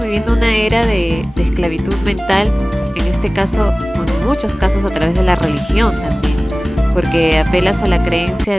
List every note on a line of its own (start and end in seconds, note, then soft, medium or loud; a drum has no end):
0.00 0.44 E5 medium
0.00 muted clean electric guitar stroke soft
0.00 closed hi-hat medium
0.15 0.25 D2 medium
0.15 0.28 A3 soft
0.15 0.28 D4 medium
0.15 0.28 F4 medium
0.15 0.27 A4 medium
0.15 closed hi-hat soft
0.28 0.47 G2 medium
0.28 1.15 A#3 medium
0.28 1.15 D4 medium
0.28 1.15 F4 medium
0.28 1.16 A4 medium
0.28 kick loud
0.28 closed hi-hat medium
0.42 0.54 F3 medium
0.42 0.55 A#3 medium
0.42 0.55 D4 medium
0.42 0.55 A4 medium
0.42 closed hi-hat soft
0.55 0.69 F3 medium
0.55 0.69 A#3 medium
0.55 0.69 D4 medium
0.55 0.69 A4 medium
0.55 closed hi-hat medium
0.70 0.79 G1 medium
0.70 muted clean electric guitar stroke soft
0.70 closed hi-hat medium
0.82 1.01 A1 loud
0.82 kick loud
0.82 snare loud
0.82 clap medium
0.82 closed hi-hat medium
0.97 muted clean electric guitar stroke soft
0.97 closed hi-hat soft
1.09 1.28 C#2 medium
1.09 1.26 F3 medium
1.09 1.23 A#3 medium
1.09 1.23 D4 medium
1.09 1.23 A4 medium
1.09 closed hi-hat medium
1.24 muted clean electric guitar stroke soft
1.24 closed hi-hat soft
1.36 1.65 D2 loud
1.36 1.53 F3 medium
1.36 1.52 C4 medium
1.36 1.50 C4 medium
1.36 1.53 E4 medium
1.36 1.50 E4 medium
1.36 1.53 F4 medium
1.36 1.53 A4 medium
1.36 1.50 A4 medium
1.36 kick loud
1.36 closed hi-hat medium
1.51 muted clean electric guitar stroke medium
1.63 2.25 C4 medium
1.63 2.25 E4 medium
1.63 2.25 F4 medium
1.63 2.25 A4 medium
1.63 muted clean electric guitar stroke soft
1.63 closed hi-hat medium
1.78 1.87 C2 medium
1.78 1.89 F3 medium
1.78 1.90 C4 medium
1.78 1.90 E4 medium
1.78 1.90 A4 medium
1.78 closed hi-hat medium
1.90 2.07 F3 medium
1.90 2.04 C4 medium
1.90 2.04 E4 loud
1.90 2.04 A4 loud
1.90 kick loud
1.90 snare loud
1.90 clap medium
1.90 closed hi-hat medium
2.05 2.14 D2 medium
2.05 muted clean electric guitar stroke soft
2.17 2.31 F5 loud
2.17 muted clean electric guitar stroke soft
2.17 closed hi-hat medium
2.32 2.41 D2 medium
2.32 2.44 F3 soft
2.32 2.44 C4 medium
2.32 2.44 E4 medium
2.32 2.44 A4 medium
2.32 closed hi-hat soft
2.44 2.63 C2 loud
2.44 3.31 D4 medium
2.44 3.32 E4 medium
2.44 3.32 G4 medium
2.44 3.32 A#4 medium
2.44 3.22 D5 loud
2.44 kick loud
2.44 closed hi-hat medium
2.59 2.70 G3 medium
2.59 2.71 C4 medium
2.59 2.71 E4 medium
2.59 2.71 A#4 medium
2.59 closed hi-hat soft
2.71 2.91 C2 medium
2.71 2.85 G3 medium
2.71 2.85 C4 medium
2.71 2.85 E4 medium
2.71 2.85 A#4 medium
2.71 closed hi-hat medium
2.86 muted clean electric guitar stroke medium
2.86 closed hi-hat medium
2.99 muted clean electric guitar stroke soft
2.99 kick loud
2.99 snare loud
2.99 clap medium
2.99 closed hi-hat medium
3.13 3.22 A1 medium
3.13 3.24 G3 medium
3.13 3.25 C4 medium
3.13 3.25 E4 medium
3.13 3.25 A#4 medium
3.13 closed hi-hat soft
3.25 3.36 G#1 medium
3.25 3.39 G3 medium
3.25 3.39 C4 medium
3.25 3.39 E4 medium
3.25 3.39 A#4 medium
3.25 closed hi-hat medium
3.40 3.49 A1 medium
3.40 muted clean electric guitar stroke soft
3.40 closed hi-hat soft
3.52 3.81 A#1 medium
3.52 3.69 A3 medium
3.52 3.69 C4 medium
3.52 3.67 D4 medium
3.52 3.69 D4 medium
3.52 3.69 F4 medium
3.52 3.66 F4 medium
3.52 3.69 A4 medium
3.52 3.66 A4 medium
3.52 4.04 E5 loud
3.52 kick loud
3.52 closed hi-hat medium
3.67 muted clean electric guitar stroke soft
3.67 closed hi-hat soft
3.80 4.41 C4 medium
3.80 4.41 D4 medium
3.80 4.41 F4 medium
3.80 4.41 A4 medium
3.80 muted clean electric guitar stroke medium
3.80 closed hi-hat medium
3.94 4.03 C2 medium
3.94 4.06 A3 medium
3.94 4.06 D4 medium
3.94 4.06 F4 medium
3.94 4.06 A4 medium
3.94 closed hi-hat medium
4.07 4.23 A3 medium
4.07 4.21 D4 medium
4.07 4.20 F4 medium
4.07 4.21 C5 medium
4.07 4.58 D5 loud
4.07 kick loud
4.07 snare loud
4.07 clap medium
4.07 closed hi-hat medium
4.21 4.30 A#1 loud
4.21 muted clean electric guitar stroke soft
4.21 closed hi-hat soft
4.34 muted clean electric guitar stroke soft
4.34 closed hi-hat medium
4.48 4.57 D2 medium
4.48 4.60 A3 soft
4.48 4.60 D4 soft
4.48 4.60 F4 medium
4.48 4.60 A4 soft
4.48 closed hi-hat soft
4.61 4.80 A2 medium
4.61 4.68 C#4 medium
4.61 5.48 E4 medium
4.61 5.48 G4 medium
4.61 5.48 A4 medium
4.61 4.87 D5 medium
4.61 muted clean electric guitar stroke soft
4.61 kick loud
4.61 closed hi-hat medium
4.67 5.51 D4 medium
4.75 4.87 G3 medium
4.75 4.87 D4 medium
4.75 4.87 E4 medium
4.75 4.88 A4 medium
4.75 closed hi-hat soft
4.88 5.01 G3 medium
4.88 5.01 D4 medium
4.88 5.01 E4 medium
4.88 5.01 A4 medium
4.88 5.02 E5 medium
4.88 closed hi-hat medium
5.02 5.11 A1 medium
5.02 muted clean electric guitar stroke soft
5.02 closed hi-hat medium
5.15 5.34 C2 loud
5.15 5.66 E5 loud
5.15 kick loud
5.15 snare medium
5.15 closed hi-hat medium
5.29 muted clean electric guitar stroke soft
5.41 5.61 C#2 medium
5.41 5.58 G3 medium
5.41 5.56 D4 medium
5.41 5.55 E4 medium
5.41 5.55 A4 medium
5.41 snare medium
5.41 closed hi-hat medium
5.56 muted clean electric guitar stroke medium
5.56 snare medium
5.56 closed hi-hat soft
5.69 5.97 D2 loud
5.69 6.76 D3 medium
5.69 6.76 F3 medium
5.69 6.76 C4 medium
5.69 6.00 C4 medium
5.69 6.76 D4 medium
5.69 6.00 D4 medium
5.69 6.00 F4 medium
5.69 6.00 A4 medium
5.69 6.06 F5 loud
5.69 muted clean electric guitar stroke soft
5.69 kick loud
5.69 closed hi-hat medium
5.69 crash medium
5.83 5.94 F3 medium
5.83 5.95 C4 medium
5.83 5.95 E4 medium
5.83 5.96 A4 medium
5.83 closed hi-hat medium
5.96 6.09 F3 medium
5.96 6.09 C4 medium
5.96 6.09 E4 medium
5.96 6.09 A4 medium
5.96 closed hi-hat loud
6.06 6.20 E5 loud
6.10 6.19 C2 medium
6.10 muted clean electric guitar stroke soft
6.10 closed hi-hat medium
6.23 6.77 C4 medium
6.23 6.76 E4 medium
6.23 6.77 F4 medium
6.23 6.77 A4 medium
6.23 kick loud
6.23 snare loud
6.23 clap loud
6.23 closed hi-hat medium
6.37 6.46 D2 medium
6.37 muted clean electric guitar stroke soft
6.37 closed hi-hat medium
6.50 6.67 F3 medium
6.50 6.64 C4 medium
6.50 6.64 E4 medium
6.50 6.63 A4 medium
6.50 6.63 D5 medium
6.50 closed hi-hat medium
6.64 6.73 D2 medium
6.64 muted clean electric guitar stroke soft
6.64 closed hi-hat soft
6.77 6.96 C2 loud
6.77 7.84 C3 medium
6.77 7.84 G3 medium
6.77 8.44 A#3 medium
6.77 7.42 D4 medium
6.77 7.43 E4 medium
6.77 7.84 E4 loud
6.77 7.43 G4 medium
6.77 7.43 A#4 medium
6.77 6.90 E5 loud
6.77 muted clean electric guitar stroke soft
6.77 kick loud
6.77 closed hi-hat medium
6.92 muted clean electric guitar stroke soft
6.92 closed hi-hat medium
7.04 7.23 C2 medium
7.04 7.18 G3 medium
7.04 7.18 C4 loud
7.04 7.18 E4 loud
7.04 7.17 A#4 loud
7.04 7.29 G5 loud
7.04 closed hi-hat medium
7.18 7.30 G3 medium
7.18 7.31 C4 medium
7.18 7.30 E4 medium
7.18 7.30 A#4 medium
7.18 closed hi-hat medium
7.31 7.57 G5 loud
7.31 muted clean electric guitar stroke soft
7.31 kick loud
7.31 snare loud
7.31 clap medium
7.31 closed hi-hat medium
7.46 7.54 A1 medium
7.46 7.57 G3 medium
7.46 7.57 C4 medium
7.46 7.58 E4 medium
7.46 7.59 C5 medium
7.46 closed hi-hat soft
7.58 7.68 G#1 medium
7.58 7.74 D4 medium
7.58 7.74 E4 medium
7.58 7.74 G4 medium
7.58 7.74 A#4 medium
7.58 8.28 F5 loud
7.58 open hi-hat medium
7.72 7.82 A1 medium
7.72 muted clean electric guitar stroke soft
7.72 closed hi-hat medium
7.85 8.14 A#1 medium
7.85 8.44 D3 medium
7.85 8.16 C4 medium
7.85 8.16 D4 medium
7.85 8.16 F4 medium
7.85 8.44 F4 loud
7.85 8.44 A4 medium
7.85 8.16 A4 medium
7.85 muted clean electric guitar stroke soft
7.85 kick loud
7.85 closed hi-hat medium
8.00 8.11 A3 medium
8.00 8.12 D4 medium
8.00 8.12 F4 medium
8.00 8.12 A4 medium
8.00 closed hi-hat medium
8.12 8.26 A3 medium
8.12 8.26 D4 medium
8.12 8.26 F4 medium
8.12 8.26 A4 medium
8.12 closed hi-hat medium
8.27 8.36 C2 loud
8.27 8.44 E5 loud
8.27 muted clean electric guitar stroke soft
8.27 closed hi-hat medium
8.39 8.44 C4 medium
8.39 8.44 D4 medium
8.39 8.44 F4 medium
8.39 8.44 A4 loud
8.39 kick loud
8.39 snare loud
8.39 clap medium
8.39 closed hi-hat medium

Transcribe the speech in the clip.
viviendo una era de, de esclavitud mental, en este caso, en muchos casos a través de la religión también porque apelas a la creencia